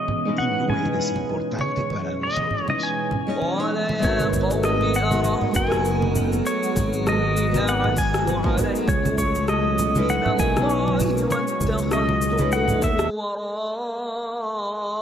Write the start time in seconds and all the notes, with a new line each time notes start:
Already playing: B2 E3 G#3 C#4 D#5
0.08 muted conga, low conga
0.25 G#3 C#4 D#4 E4 B4
0.38 F#5, muted conga
0.67 G#3 C#4 D#4 G#5, low conga
0.72 E4 B4
0.85 muted conga
1.16 muted conga
1.59 C#5, muted conga
1.77 high conga
1.90 muted conga
2.23 D#5
2.36 muted conga
2.50 low conga
2.67 G#3 C#4 D#4 E4 B4 D#5, muted conga, high conga
2.83 G#5
3.11 muted conga, low conga
3.27 G#3 C#4 D#4 C#5
3.42 muted conga
3.57 G#3 C#4 D#4 C#5
3.89 muted conga
3.99 G#1 G#3 B3 D#4, kick, muted conga, shaker
4.04 F#3 G#3 B3 F#4 A#4 C#5
4.20 high conga, shaker
4.33 kick, low conga, shaker
4.51 muted conga, shaker
4.64 D#5, cross-stick, shaker
4.81 muted conga
4.94 F#5, shaker
5.09 G#3 B3 D#4 F#4 A#4, high conga, shaker
5.24 muted conga, shaker
5.41 low conga
5.51 F#1 G#3 B3 D#4, kick, shaker
5.56 F#4 A#4 G#5, muted conga
5.72 cross-stick, high conga, shaker
5.85 shaker
6.02 muted conga
6.15 high conga, low conga, shaker
6.33 muted conga, shaker
6.46 C#5, shaker
6.63 shaker
6.76 G#1, kick, muted conga, low conga, shaker
6.93 shaker
7.07 D#5, cross-stick, muted conga, shaker
7.37 shaker
7.51 G#3 B3 D#4 F#4 A#4, muted conga, high conga, shaker
7.68 F#5, shaker
7.84 muted conga, low conga
7.97 G#5, kick, shaker
8.14 cross-stick, shaker
8.27 muted conga, shaker
8.43 G#3 B3 D#4 F#4 A#4, kick
8.57 kick, muted conga, low conga, shaker
8.75 shaker
8.87 C#2 B2 C#4 C#5, kick, shaker
9.05 muted conga, high conga, shaker
9.17 C#5, kick, low conga, shaker
9.35 muted conga, shaker
9.48 D#5, cross-stick, shaker
9.79 muted conga, shaker
9.95 G#3 C#4 D#4 E4 B4, high conga, shaker
10.09 F#5, muted conga, shaker
10.26 low conga
10.37 B1 G#3 C#4 D#4 G#5, kick, shaker
10.42 E4 B4
10.57 cross-stick, muted conga, high conga, shaker
10.69 shaker
10.88 muted conga
11.00 high conga, low conga, shaker
11.18 shaker
11.30 C#5, muted conga, shaker
11.48 shaker
11.61 C#2, kick, muted conga, low conga, shaker
11.78 shaker
11.91 D#5, cross-stick, shaker
12.09 muted conga
12.22 shaker
12.38 G#3 C#4 D#4 E4 B4, muted conga, high conga, shaker
12.52 F#5, shaker
12.68 low conga, shaker
12.82 D#2 E5, kick, muted conga, shaker
12.99 cross-stick, shaker